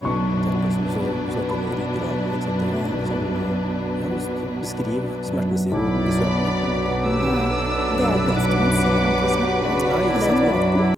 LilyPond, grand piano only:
\new Staff \with { instrumentName = "Grand piano" } { \time 12/8 \key b \minor \tempo 4. = 44 << { cis'''4. b''2. r4. | r1. | } \\ { b,,16 fis,16 fis16 d'16 b'16 fis'16 b'16 fis'16 b'16 d'16 fis,16 fis16 b,,16 fis,16 fis16 d'16 b'16 fis'16 b'16 fis'16 b'16 d'16 fis,16 fis16 | b,,16 fis,16 fis16 d'16 b'16 fis'16 b'16 fis'16 b'16 d'16 fis,16 fis16 b,,16 fis,16 fis16 d'16 b'16 fis'16 b'16 fis'16 b'16 d'16 fis,16 fis16 | } >> }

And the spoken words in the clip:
tattløs. Du, du snakker om den ryggraden og, Det er ja. veldig sånn eh, ja, Beskriv smerten sin visuelt, da, på en måte. Mm. Ja. Og det er jo ikke ofte man ser andre smerte Nei, på den sant, måten. Men,